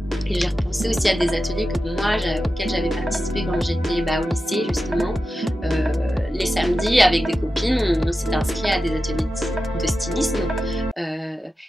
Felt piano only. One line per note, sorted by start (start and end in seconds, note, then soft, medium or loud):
0.00 0.78 G3 medium
0.00 0.79 B3 medium
0.00 0.80 D4 medium
0.00 0.82 F#4 medium
0.80 1.25 G3 medium
0.80 1.26 B3 medium
0.80 1.27 D4 medium
0.84 1.27 F#4 loud
2.65 3.09 G3 medium
2.65 3.11 B3 medium
2.65 3.12 D4 medium
2.70 3.13 F#4 loud
3.10 4.50 G3 medium
3.10 4.51 B3 medium
3.15 4.52 D4 medium
3.15 4.54 F#4 medium
4.52 4.97 G3 medium
4.52 4.98 B3 medium
4.52 4.98 D4 medium
4.52 4.99 F#4 medium
4.98 5.41 G3 medium
4.98 5.43 B3 medium
4.98 5.45 D4 medium
4.98 5.46 F#4 medium
5.42 6.13 G3 medium
5.42 6.15 B3 medium
5.48 6.16 D4 medium
5.48 6.18 F#4 medium
6.38 6.81 A3 medium
6.38 6.83 C4 medium
6.38 6.85 E4 medium
6.38 6.85 A4 medium
6.82 8.22 A3 medium
6.82 8.23 C4 medium
6.87 8.24 E4 medium
6.87 8.26 A4 medium
8.23 8.69 A3 medium
8.23 8.70 C4 medium
8.23 8.70 E4 medium
8.27 8.71 A4 loud
10.09 10.52 A3 medium
10.09 10.55 C4 medium
10.09 10.57 E4 medium
10.14 10.57 A4 loud
10.54 10.91 A3 medium
10.54 10.91 C4 medium
10.60 10.91 E4 medium
10.60 10.91 A4 medium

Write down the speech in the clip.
et j'ai repensé aussi à des ateliers que moi, auxquels j'avais participé quand j'étais bah, au lycée, justement. Euh, les samedis, avec des copines, on, s'était inscrit à des ateliers de stylisme. Euh,